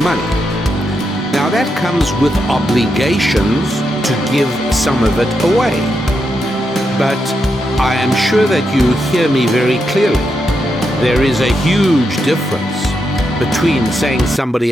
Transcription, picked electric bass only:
0, 0, Header, 1, 2, 480
1, 0, Start_track
1, 0, Key_signature, 1, "major"
1, 0, Tempo, 677201
1, 467, Time_signature, 4, 2, 24, 8
1, 10179, End_track
2, 0, Start_track
2, 0, Title_t, "Picked electric bass"
2, 0, Program_c, 0, 34
2, 0, Note_on_c, 0, 33, 90
2, 435, Note_off_c, 0, 33, 0
2, 466, Note_on_c, 0, 31, 83
2, 683, Note_off_c, 0, 31, 0
2, 1423, Note_on_c, 0, 31, 90
2, 1642, Note_off_c, 0, 31, 0
2, 1666, Note_on_c, 0, 38, 88
2, 2358, Note_off_c, 0, 38, 0
2, 2386, Note_on_c, 0, 38, 98
2, 2603, Note_off_c, 0, 38, 0
2, 3344, Note_on_c, 0, 38, 90
2, 3562, Note_off_c, 0, 38, 0
2, 3586, Note_on_c, 0, 33, 83
2, 4279, Note_off_c, 0, 33, 0
2, 4306, Note_on_c, 0, 36, 89
2, 4524, Note_off_c, 0, 36, 0
2, 5272, Note_on_c, 0, 36, 87
2, 5488, Note_off_c, 0, 36, 0
2, 5515, Note_on_c, 0, 43, 93
2, 6204, Note_off_c, 0, 43, 0
2, 6235, Note_on_c, 0, 38, 88
2, 6450, Note_off_c, 0, 38, 0
2, 7191, Note_on_c, 0, 38, 82
2, 7407, Note_off_c, 0, 38, 0
2, 7430, Note_on_c, 0, 33, 83
2, 8120, Note_off_c, 0, 33, 0
2, 8150, Note_on_c, 0, 31, 92
2, 8366, Note_off_c, 0, 31, 0
2, 9107, Note_on_c, 0, 31, 80
2, 9323, Note_off_c, 0, 31, 0
2, 9347, Note_on_c, 0, 38, 85
2, 10035, Note_off_c, 0, 38, 0
2, 10061, Note_on_c, 0, 38, 93
2, 10179, Note_off_c, 0, 38, 0
2, 10179, End_track
0, 0, End_of_file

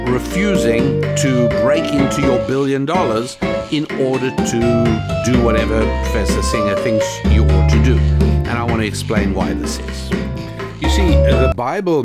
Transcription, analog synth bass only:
0, 0, Header, 1, 2, 480
1, 0, Start_track
1, 0, Key_signature, -1, "minor"
1, 0, Tempo, 478469
1, 68, Time_signature, 4, 2, 24, 8
1, 11559, End_track
2, 0, Start_track
2, 0, Title_t, "Analog synth bass"
2, 0, Program_c, 0, 38
2, 0, Note_on_c, 0, 34, 94
2, 727, Note_off_c, 0, 34, 0
2, 782, Note_on_c, 0, 31, 93
2, 1466, Note_off_c, 0, 31, 0
2, 1504, Note_on_c, 0, 33, 90
2, 1954, Note_off_c, 0, 33, 0
2, 1981, Note_on_c, 0, 33, 93
2, 2164, Note_off_c, 0, 33, 0
2, 2230, Note_on_c, 0, 33, 96
2, 2409, Note_off_c, 0, 33, 0
2, 2954, Note_on_c, 0, 33, 97
2, 3132, Note_off_c, 0, 33, 0
2, 3424, Note_on_c, 0, 33, 98
2, 3607, Note_off_c, 0, 33, 0
2, 4624, Note_on_c, 0, 31, 90
2, 5309, Note_off_c, 0, 31, 0
2, 5345, Note_on_c, 0, 36, 91
2, 6486, Note_off_c, 0, 36, 0
2, 6547, Note_on_c, 0, 33, 91
2, 7231, Note_off_c, 0, 33, 0
2, 7269, Note_on_c, 0, 38, 99
2, 8407, Note_off_c, 0, 38, 0
2, 8468, Note_on_c, 0, 31, 90
2, 9151, Note_off_c, 0, 31, 0
2, 9190, Note_on_c, 0, 36, 91
2, 10327, Note_off_c, 0, 36, 0
2, 10390, Note_on_c, 0, 33, 93
2, 10837, Note_off_c, 0, 33, 0
2, 10871, Note_on_c, 0, 37, 75
2, 11095, Note_off_c, 0, 37, 0
2, 11107, Note_on_c, 0, 38, 95
2, 11559, Note_off_c, 0, 38, 0
2, 11559, End_track
0, 0, End_of_file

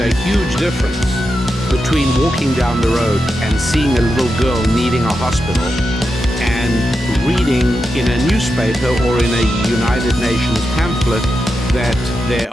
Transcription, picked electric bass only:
0, 0, Header, 1, 2, 480
1, 0, Start_track
1, 0, Tempo, 454545
1, 115, Time_signature, 4, 2, 24, 8
1, 13144, End_track
2, 0, Start_track
2, 0, Title_t, "Picked electric bass"
2, 0, Program_c, 0, 34
2, 122, Note_on_c, 0, 35, 104
2, 303, Note_off_c, 0, 35, 0
2, 361, Note_on_c, 0, 35, 89
2, 543, Note_off_c, 0, 35, 0
2, 595, Note_on_c, 0, 35, 98
2, 780, Note_off_c, 0, 35, 0
2, 848, Note_on_c, 0, 35, 97
2, 1027, Note_off_c, 0, 35, 0
2, 1085, Note_on_c, 0, 35, 87
2, 1265, Note_off_c, 0, 35, 0
2, 1325, Note_on_c, 0, 35, 92
2, 1505, Note_off_c, 0, 35, 0
2, 1552, Note_on_c, 0, 35, 100
2, 1737, Note_off_c, 0, 35, 0
2, 1801, Note_on_c, 0, 35, 89
2, 1983, Note_off_c, 0, 35, 0
2, 2037, Note_on_c, 0, 28, 107
2, 2220, Note_off_c, 0, 28, 0
2, 2273, Note_on_c, 0, 28, 93
2, 2458, Note_off_c, 0, 28, 0
2, 2511, Note_on_c, 0, 28, 97
2, 2696, Note_off_c, 0, 28, 0
2, 2749, Note_on_c, 0, 28, 101
2, 2935, Note_off_c, 0, 28, 0
2, 2987, Note_on_c, 0, 28, 87
2, 3173, Note_off_c, 0, 28, 0
2, 3224, Note_on_c, 0, 28, 89
2, 3412, Note_off_c, 0, 28, 0
2, 3707, Note_on_c, 0, 28, 88
2, 3893, Note_off_c, 0, 28, 0
2, 3945, Note_on_c, 0, 28, 97
2, 4132, Note_off_c, 0, 28, 0
2, 4192, Note_on_c, 0, 28, 89
2, 4376, Note_off_c, 0, 28, 0
2, 4417, Note_on_c, 0, 28, 96
2, 4606, Note_off_c, 0, 28, 0
2, 4667, Note_on_c, 0, 28, 94
2, 4853, Note_off_c, 0, 28, 0
2, 4911, Note_on_c, 0, 28, 86
2, 5095, Note_off_c, 0, 28, 0
2, 5130, Note_on_c, 0, 28, 84
2, 5322, Note_off_c, 0, 28, 0
2, 5387, Note_on_c, 0, 28, 95
2, 5573, Note_off_c, 0, 28, 0
2, 5630, Note_on_c, 0, 28, 93
2, 5814, Note_off_c, 0, 28, 0
2, 5862, Note_on_c, 0, 35, 96
2, 6049, Note_off_c, 0, 35, 0
2, 6103, Note_on_c, 0, 35, 89
2, 6290, Note_off_c, 0, 35, 0
2, 6344, Note_on_c, 0, 35, 94
2, 6531, Note_off_c, 0, 35, 0
2, 6590, Note_on_c, 0, 35, 92
2, 6774, Note_off_c, 0, 35, 0
2, 6829, Note_on_c, 0, 35, 82
2, 7014, Note_off_c, 0, 35, 0
2, 7049, Note_on_c, 0, 35, 88
2, 7241, Note_off_c, 0, 35, 0
2, 7292, Note_on_c, 0, 35, 96
2, 7483, Note_off_c, 0, 35, 0
2, 7551, Note_on_c, 0, 35, 88
2, 7735, Note_off_c, 0, 35, 0
2, 7791, Note_on_c, 0, 35, 101
2, 7975, Note_off_c, 0, 35, 0
2, 8038, Note_on_c, 0, 35, 87
2, 8219, Note_off_c, 0, 35, 0
2, 8268, Note_on_c, 0, 35, 95
2, 8453, Note_off_c, 0, 35, 0
2, 8512, Note_on_c, 0, 35, 98
2, 8696, Note_off_c, 0, 35, 0
2, 8760, Note_on_c, 0, 35, 89
2, 8940, Note_off_c, 0, 35, 0
2, 8992, Note_on_c, 0, 35, 93
2, 9176, Note_off_c, 0, 35, 0
2, 9234, Note_on_c, 0, 35, 95
2, 9417, Note_off_c, 0, 35, 0
2, 9481, Note_on_c, 0, 35, 91
2, 9661, Note_off_c, 0, 35, 0
2, 9713, Note_on_c, 0, 35, 108
2, 9896, Note_off_c, 0, 35, 0
2, 9955, Note_on_c, 0, 35, 93
2, 10138, Note_off_c, 0, 35, 0
2, 10184, Note_on_c, 0, 35, 99
2, 10371, Note_off_c, 0, 35, 0
2, 10434, Note_on_c, 0, 35, 99
2, 10617, Note_off_c, 0, 35, 0
2, 10666, Note_on_c, 0, 35, 85
2, 10853, Note_off_c, 0, 35, 0
2, 10920, Note_on_c, 0, 35, 91
2, 11101, Note_off_c, 0, 35, 0
2, 11157, Note_on_c, 0, 35, 97
2, 11339, Note_off_c, 0, 35, 0
2, 11388, Note_on_c, 0, 35, 93
2, 11574, Note_off_c, 0, 35, 0
2, 11633, Note_on_c, 0, 35, 97
2, 11817, Note_off_c, 0, 35, 0
2, 11862, Note_on_c, 0, 35, 87
2, 12050, Note_off_c, 0, 35, 0
2, 12110, Note_on_c, 0, 35, 99
2, 12296, Note_off_c, 0, 35, 0
2, 12353, Note_on_c, 0, 35, 98
2, 12538, Note_off_c, 0, 35, 0
2, 12590, Note_on_c, 0, 35, 90
2, 12776, Note_off_c, 0, 35, 0
2, 12826, Note_on_c, 0, 35, 94
2, 13013, Note_off_c, 0, 35, 0
2, 13069, Note_on_c, 0, 35, 91
2, 13144, Note_off_c, 0, 35, 0
2, 13144, End_track
0, 0, End_of_file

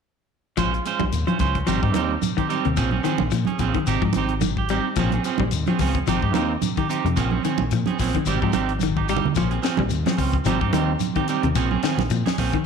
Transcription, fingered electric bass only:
0, 0, Header, 1, 3, 480
1, 0, Start_track
1, 0, Tempo, 549602
1, 496, Time_signature, 4, 2, 24, 8
1, 11056, End_track
2, 0, Start_track
2, 0, Title_t, "Fingered electric bass"
2, 0, Program_c, 0, 33
2, 504, Note_on_c, 0, 34, 81
2, 686, Note_off_c, 0, 34, 0
2, 881, Note_on_c, 0, 34, 74
2, 959, Note_off_c, 0, 34, 0
2, 980, Note_on_c, 0, 39, 68
2, 1081, Note_off_c, 0, 39, 0
2, 1222, Note_on_c, 0, 37, 74
2, 1405, Note_off_c, 0, 37, 0
2, 1463, Note_on_c, 0, 32, 77
2, 1563, Note_off_c, 0, 32, 0
2, 1597, Note_on_c, 0, 44, 77
2, 1699, Note_off_c, 0, 44, 0
2, 1699, Note_on_c, 0, 39, 73
2, 1883, Note_off_c, 0, 39, 0
2, 2319, Note_on_c, 0, 39, 73
2, 2398, Note_off_c, 0, 39, 0
2, 2425, Note_on_c, 0, 34, 86
2, 2607, Note_off_c, 0, 34, 0
2, 2794, Note_on_c, 0, 34, 71
2, 2875, Note_off_c, 0, 34, 0
2, 2902, Note_on_c, 0, 46, 66
2, 3003, Note_off_c, 0, 46, 0
2, 3140, Note_on_c, 0, 34, 70
2, 3241, Note_off_c, 0, 34, 0
2, 3381, Note_on_c, 0, 32, 80
2, 3482, Note_off_c, 0, 32, 0
2, 3509, Note_on_c, 0, 44, 71
2, 3592, Note_off_c, 0, 44, 0
2, 3624, Note_on_c, 0, 32, 77
2, 4177, Note_off_c, 0, 32, 0
2, 4338, Note_on_c, 0, 34, 98
2, 4523, Note_off_c, 0, 34, 0
2, 4712, Note_on_c, 0, 34, 79
2, 4794, Note_off_c, 0, 34, 0
2, 4819, Note_on_c, 0, 39, 68
2, 4921, Note_off_c, 0, 39, 0
2, 5062, Note_on_c, 0, 37, 81
2, 5245, Note_off_c, 0, 37, 0
2, 5298, Note_on_c, 0, 32, 87
2, 5400, Note_off_c, 0, 32, 0
2, 5438, Note_on_c, 0, 44, 72
2, 5535, Note_off_c, 0, 44, 0
2, 5535, Note_on_c, 0, 39, 78
2, 5721, Note_off_c, 0, 39, 0
2, 6151, Note_on_c, 0, 41, 80
2, 6234, Note_off_c, 0, 41, 0
2, 6266, Note_on_c, 0, 34, 94
2, 6448, Note_off_c, 0, 34, 0
2, 6635, Note_on_c, 0, 34, 70
2, 6716, Note_off_c, 0, 34, 0
2, 6742, Note_on_c, 0, 46, 70
2, 6843, Note_off_c, 0, 46, 0
2, 6982, Note_on_c, 0, 34, 76
2, 7083, Note_off_c, 0, 34, 0
2, 7219, Note_on_c, 0, 32, 86
2, 7321, Note_off_c, 0, 32, 0
2, 7354, Note_on_c, 0, 44, 73
2, 7435, Note_off_c, 0, 44, 0
2, 7461, Note_on_c, 0, 32, 71
2, 8016, Note_off_c, 0, 32, 0
2, 8179, Note_on_c, 0, 34, 83
2, 8364, Note_off_c, 0, 34, 0
2, 8549, Note_on_c, 0, 34, 74
2, 8632, Note_off_c, 0, 34, 0
2, 8653, Note_on_c, 0, 39, 70
2, 8757, Note_off_c, 0, 39, 0
2, 8897, Note_on_c, 0, 37, 71
2, 9083, Note_off_c, 0, 37, 0
2, 9129, Note_on_c, 0, 32, 96
2, 9235, Note_off_c, 0, 32, 0
2, 9271, Note_on_c, 0, 44, 76
2, 9374, Note_off_c, 0, 44, 0
2, 9374, Note_on_c, 0, 39, 72
2, 9561, Note_off_c, 0, 39, 0
2, 9985, Note_on_c, 0, 39, 82
2, 10070, Note_off_c, 0, 39, 0
2, 10097, Note_on_c, 0, 34, 90
2, 10283, Note_off_c, 0, 34, 0
2, 10457, Note_on_c, 0, 34, 78
2, 10545, Note_off_c, 0, 34, 0
2, 10567, Note_on_c, 0, 46, 74
2, 10674, Note_off_c, 0, 46, 0
2, 10819, Note_on_c, 0, 34, 81
2, 10921, Note_off_c, 0, 34, 0
2, 11056, End_track
3, 0, Start_track
3, 0, Title_t, "Muted fingered electric bass strokes"
3, 6501, Note_on_c, 9, 29, 32
3, 6588, Note_off_c, 9, 29, 0
3, 10332, Note_on_c, 9, 29, 34
3, 10419, Note_off_c, 9, 29, 0
3, 11056, End_track
0, 0, End_of_file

